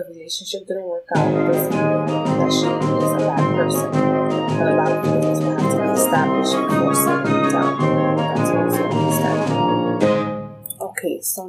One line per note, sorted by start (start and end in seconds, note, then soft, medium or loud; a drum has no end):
1.14 1.62 G#1 medium
1.14 1.23 G#3 medium
1.14 1.21 G#5 medium
1.14 concert bass drum medium
1.14 snare medium
1.14 crash soft
1.33 1.51 F3 medium
1.33 1.40 D#4 soft
1.33 1.40 G#4 medium
1.33 1.40 C5 medium
1.33 1.40 D#5 soft
1.33 1.51 F5 medium
1.52 1.71 G3 medium
1.52 1.59 D#4 medium
1.52 1.59 G#4 medium
1.52 1.59 C5 medium
1.52 1.59 D#5 medium
1.52 1.59 G5 medium
1.52 snare soft
1.69 2.17 D#2 medium
1.69 2.04 G#3 medium
1.69 2.05 G#5 medium
1.69 concert bass drum medium
1.69 snare medium
1.89 1.96 D#4 soft
1.89 1.96 G#4 medium
1.89 1.96 C5 medium
1.89 1.95 D#5 soft
2.07 2.26 A#3 medium
2.07 2.14 D#4 medium
2.07 2.14 G#4 medium
2.07 2.14 C5 medium
2.07 2.14 D#5 medium
2.07 2.26 A#5 medium
2.07 snare soft
2.25 2.72 G#1 medium
2.25 2.60 C4 medium
2.25 2.63 C6 medium
2.25 concert bass drum medium
2.25 snare medium
2.44 2.52 D#4 medium
2.44 2.52 G#4 medium
2.44 2.52 C5 medium
2.44 2.50 D#5 soft
2.61 2.79 A#3 medium
2.61 2.70 D#4 medium
2.61 2.69 G#4 medium
2.61 2.69 C5 medium
2.61 2.70 D#5 medium
2.61 2.69 A#5 medium
2.61 snare soft
2.80 3.27 D#2 medium
2.80 3.18 C4 medium
2.80 3.15 C6 medium
2.80 concert bass drum medium
2.80 snare medium
2.99 3.07 D#4 soft
2.99 3.06 G#4 soft
2.99 3.07 C5 medium
2.99 3.07 D#5 medium
2.99 snare soft
3.17 3.26 G#3 medium
3.17 3.25 D#4 medium
3.17 3.25 G#4 medium
3.17 3.25 C5 medium
3.17 3.26 D#5 medium
3.17 3.36 G#5 medium
3.17 snare medium
3.34 3.83 G#1 medium
3.34 3.53 C4 medium
3.34 3.54 C6 medium
3.34 concert bass drum medium
3.34 snare medium
3.54 3.73 A#3 medium
3.54 3.62 D#4 medium
3.54 3.62 G4 medium
3.54 3.61 C#5 medium
3.54 3.62 D#5 medium
3.54 3.73 A#5 medium
3.73 3.81 C#4 medium
3.73 3.80 D#4 medium
3.73 3.80 G4 medium
3.73 3.81 C#5 medium
3.73 3.81 D#5 medium
3.73 3.80 C#6 medium
3.73 snare soft
3.92 4.39 G#1 medium
3.92 4.27 C4 medium
3.92 4.27 C6 medium
3.92 concert bass drum medium
3.92 snare medium
4.11 4.18 D#4 medium
4.11 4.18 G4 medium
4.11 4.17 C#5 medium
4.11 4.18 D#5 medium
4.29 4.48 A#3 medium
4.29 4.36 D#4 medium
4.29 4.36 G4 medium
4.29 4.36 C#5 medium
4.29 4.35 D#5 medium
4.29 4.46 A#5 medium
4.29 snare soft
4.48 4.94 G#1 medium
4.48 5.40 G#3 medium
4.48 5.36 G#5 medium
4.48 concert bass drum medium
4.48 snare medium
4.66 4.73 D#4 medium
4.66 4.73 G#4 medium
4.66 4.73 C5 medium
4.66 4.73 D#5 medium
4.85 4.92 D#4 medium
4.85 4.92 G#4 medium
4.85 4.92 C5 medium
4.85 4.92 D#5 medium
4.85 snare soft
5.03 5.49 D#2 medium
5.03 concert bass drum medium
5.03 snare medium
5.21 5.29 D#4 medium
5.21 5.29 G#4 medium
5.21 5.29 C5 medium
5.21 5.29 D#5 soft
5.21 snare soft
5.40 5.48 D#4 medium
5.40 5.48 G#4 medium
5.40 5.48 C5 medium
5.40 5.47 D#5 medium
5.40 snare soft
5.58 6.05 C2 medium
5.58 5.75 C4 medium
5.58 5.76 C6 medium
5.58 concert bass drum medium
5.58 snare medium
5.58 crash soft
5.76 5.95 G#3 medium
5.76 5.84 D#4 medium
5.76 5.84 G#4 medium
5.76 5.84 C5 medium
5.76 5.83 D#5 medium
5.76 5.95 G#5 medium
5.95 6.13 A#3 loud
5.95 6.03 D#4 medium
5.95 6.03 G#4 medium
5.95 6.03 C5 medium
5.95 6.02 D#5 medium
5.95 6.14 A#5 medium
5.95 snare soft
6.12 6.60 C2 medium
6.12 6.50 C4 medium
6.12 6.51 C6 medium
6.12 concert bass drum medium
6.12 snare medium
6.32 6.40 D#4 medium
6.32 6.40 G#4 medium
6.32 6.40 C5 medium
6.32 6.39 D#5 medium
6.50 6.58 C#4 medium
6.50 6.58 D#4 medium
6.50 6.58 G#4 medium
6.50 6.58 C5 medium
6.50 6.58 D#5 medium
6.50 6.68 C#6 medium
6.50 snare soft
6.69 7.15 C#2 medium
6.69 6.77 D#4 loud
6.69 6.86 D#6 medium
6.69 concert bass drum medium
6.69 snare medium
6.87 7.05 C#4 loud
6.87 6.94 F4 medium
6.87 6.94 G#4 medium
6.87 6.95 A#4 medium
6.87 6.95 C#5 medium
6.87 7.06 C#6 medium
7.05 7.14 F4 loud
7.05 7.13 F4 medium
7.05 7.13 G#4 medium
7.05 7.13 A#4 medium
7.05 7.13 C#5 medium
7.05 7.25 F6 medium
7.05 snare medium
7.23 7.70 C#2 medium
7.23 7.58 D#4 loud
7.23 7.59 D#6 medium
7.23 concert bass drum medium
7.23 snare medium
7.42 7.49 F4 medium
7.42 7.50 G#4 medium
7.42 7.50 A#4 medium
7.42 7.49 C#5 medium
7.42 snare medium
7.60 7.69 C#4 medium
7.60 7.68 F4 medium
7.60 7.68 G#4 medium
7.60 7.68 A#4 medium
7.60 7.68 C#5 medium
7.60 7.80 C#6 medium
7.60 snare medium
7.77 8.26 D#2 medium
7.77 8.13 C4 medium
7.77 8.13 C6 medium
7.77 concert bass drum medium
7.77 snare medium
7.97 8.05 D#4 medium
7.97 8.05 G#4 medium
7.97 8.04 A#4 medium
7.97 8.04 C#5 medium
8.16 8.24 A#3 medium
8.16 8.23 D#4 medium
8.16 8.23 G#4 medium
8.16 8.23 A#4 medium
8.16 8.24 C#5 medium
8.16 8.33 A#5 medium
8.16 snare soft
8.34 8.81 A#1 medium
8.34 8.69 G#3 medium
8.34 8.69 G#5 medium
8.34 concert bass drum medium
8.34 snare medium
8.53 8.60 D#4 medium
8.53 8.60 G#4 medium
8.53 8.60 A#4 medium
8.53 8.60 C#5 medium
8.70 8.78 C4 medium
8.70 8.79 D#4 medium
8.70 8.79 G#4 medium
8.70 8.79 A#4 medium
8.70 8.78 C#5 medium
8.70 8.89 C6 medium
8.70 snare medium
8.90 9.37 D#2 medium
8.90 9.25 A#3 medium
8.90 9.28 A#5 medium
8.90 concert bass drum medium
8.90 snare medium
9.09 9.16 D#4 medium
9.09 9.16 G4 medium
9.09 9.16 A#4 medium
9.09 9.17 C#5 medium
9.28 9.45 G#3 medium
9.28 9.35 D#4 medium
9.28 9.35 G4 medium
9.28 9.35 A#4 medium
9.28 9.35 C#5 medium
9.28 9.47 G#5 medium
9.46 9.92 A#1 medium
9.46 9.97 A#3 medium
9.46 9.98 A#5 medium
9.46 concert bass drum medium
9.46 snare medium
9.65 9.71 D#4 medium
9.65 9.72 G4 soft
9.65 9.71 A#4 medium
9.65 9.72 C#5 soft
9.83 9.90 D#4 medium
9.83 9.90 G4 medium
9.83 9.90 A#4 medium
9.83 9.90 C#5 soft
10.00 10.17 G#2 medium
10.00 10.16 G#3 medium
10.00 10.17 D#4 medium
10.00 10.17 G#4 medium
10.00 10.17 C5 medium
10.00 10.18 D#5 medium
10.00 10.22 G#5 medium
10.00 concert bass drum medium
10.00 snare medium
10.00 crash medium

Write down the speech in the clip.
a relationship didn't work out doesn't mean that she is a bad person. But a lot of things will have to be established before settling down. That's also understandable. Okay, so